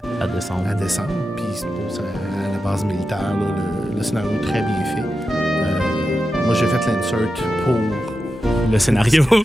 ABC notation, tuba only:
X:1
M:2/4
L:1/8
Q:1/4=114
K:Bb
V:1 name="Tuba" clef=bass
B,,2 F,,2 | B,,2 F,,2 | G,,2 D,,2 | E,,2 B,,,2 |
D,,2 D,,2 | E,,2 E,,2 | F,,2 F,,2 | F,,2 C,,2 |
B,, z3 |]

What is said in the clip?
à descendre. à descendre. Puis c'est pour ça, à la base militaire, là, le, le scénario est très bien fait. Euh, moi, j'ai fait l'insert pour le scénario.